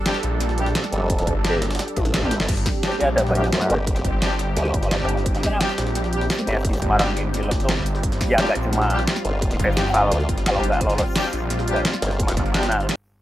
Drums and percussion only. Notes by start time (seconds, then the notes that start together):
0.06 snare, closed hi-hat
0.14 snare
0.23 closed hi-hat
0.40 snare, closed hi-hat
0.49 snare
0.58 closed hi-hat
0.66 snare
0.75 snare, closed hi-hat
0.84 snare
0.92 closed hi-hat
1.10 kick, closed hi-hat
1.18 snare, closed hi-hat
1.27 kick, closed hi-hat
1.45 snare, closed hi-hat
1.62 snare, closed hi-hat
1.71 snare, closed hi-hat
1.75 snare, closed hi-hat
1.79 snare, closed hi-hat
1.88 closed hi-hat
1.96 kick, closed hi-hat, high tom
2.05 snare, closed hi-hat
2.14 snare, closed hi-hat
2.22 kick, mid tom
2.31 snare, closed hi-hat
2.40 snare
2.48 kick, closed hi-hat, crash
2.57 snare, closed hi-hat
2.66 kick, snare, closed hi-hat, open hi-hat
2.83 snare, closed hi-hat
2.92 snare
3.01 closed hi-hat
3.18 snare, closed hi-hat
3.27 snare
3.35 closed hi-hat
3.44 snare
3.52 snare, closed hi-hat
3.61 snare
3.70 closed hi-hat
3.87 kick, closed hi-hat
3.96 snare, closed hi-hat
4.05 kick, closed hi-hat
4.22 snare, closed hi-hat
4.39 snare, closed hi-hat
4.57 snare, closed hi-hat
4.65 closed hi-hat
4.74 kick, closed hi-hat
4.83 snare, closed hi-hat
4.91 snare, closed hi-hat
5.00 kick
5.09 closed hi-hat
5.17 snare
5.26 kick, closed hi-hat
5.35 snare, closed hi-hat
5.43 kick, snare, closed hi-hat, open hi-hat
5.61 snare, closed hi-hat
5.69 snare
5.78 snare, closed hi-hat
5.87 snare
5.95 snare, closed hi-hat
6.04 snare
6.13 closed hi-hat
6.21 snare
6.30 snare, closed hi-hat
6.39 snare
6.47 closed hi-hat
6.65 kick, closed hi-hat
6.73 snare, closed hi-hat
6.82 kick, closed hi-hat
6.99 snare, closed hi-hat
7.17 snare, closed hi-hat
7.34 snare, closed hi-hat
7.43 closed hi-hat
7.51 kick, snare, closed hi-hat
7.60 snare, closed hi-hat
7.69 snare, closed hi-hat
7.77 kick
7.86 closed hi-hat
7.95 snare
8.03 kick, closed hi-hat
8.12 snare, closed hi-hat
8.21 kick, snare, closed hi-hat, open hi-hat
8.38 snare, closed hi-hat
8.47 snare
8.55 closed hi-hat
8.73 snare, closed hi-hat
8.82 snare
8.90 closed hi-hat
8.99 snare
9.07 snare, closed hi-hat
9.16 snare
9.25 closed hi-hat
9.42 kick, closed hi-hat
9.51 snare, closed hi-hat
9.59 kick, closed hi-hat
9.77 snare, closed hi-hat
9.94 snare, closed hi-hat
10.12 snare, closed hi-hat
10.20 closed hi-hat
10.29 kick, closed hi-hat
10.38 snare, closed hi-hat
10.46 snare, closed hi-hat
10.55 kick
10.64 closed hi-hat
10.72 snare
10.81 kick, closed hi-hat
10.90 snare, closed hi-hat
10.98 kick, snare, closed hi-hat, open hi-hat
11.16 snare, closed hi-hat
11.24 snare
11.33 closed hi-hat
11.50 snare, closed hi-hat
11.59 snare
11.68 closed hi-hat
11.76 snare
11.85 snare, closed hi-hat
11.94 snare
12.02 snare, closed hi-hat
12.11 snare
12.20 kick, closed hi-hat
12.28 snare, closed hi-hat
12.37 kick, snare, closed hi-hat
12.46 closed hi-hat
12.54 snare, closed hi-hat
12.63 snare, closed hi-hat
12.72 closed hi-hat
12.80 closed hi-hat
12.89 snare, closed hi-hat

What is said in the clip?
gitu. Oh, oke. Okay. Ya. Jadi ada Sangat banyak peluang sih kalau kalau kalau teman-teman sineas di Semarang bikin film tuh ya nggak cuma di festival uh, kalau nggak lolos nggak ke mana-mana.